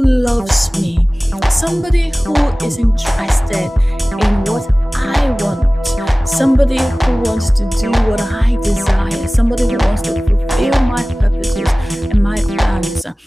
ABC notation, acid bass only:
X:1
M:4/4
L:1/16
Q:1/4=129
K:Em
V:1 name="Acid bass" clef=bass
E,, z E,,, G, D,, E,, E, E,, E,, z E,,, G, D,, E,, E, E,, | E,, z E,,, G, D,, E,, E, E,, E,, z E,,, G, D,, E,, E, E,, | E,, z E,,, G, D,, E,, E, E,, E,, z E,,, G, D,, E,, E, E,, | E,, z E,,, G, D,, E,, E, E,, E,, z E,, E,, E, D,, E,, E,, |
z2 E,,, G, D,, E,, E, E,, E,, z E,,, G, D,, E,, E, E,, | E,, z E,,, G, D,, E,, E, E,, E,, z E,,, G, D,, E,, E, E,, | E,, z E,,, G, D,, E,, E, E,, E,, z E,,, G, D,, E,, E, E,, |]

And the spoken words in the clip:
loves me, somebody who is interested in what I want, somebody who wants to do what I desire, somebody who wants to fulfill my purposes and my plans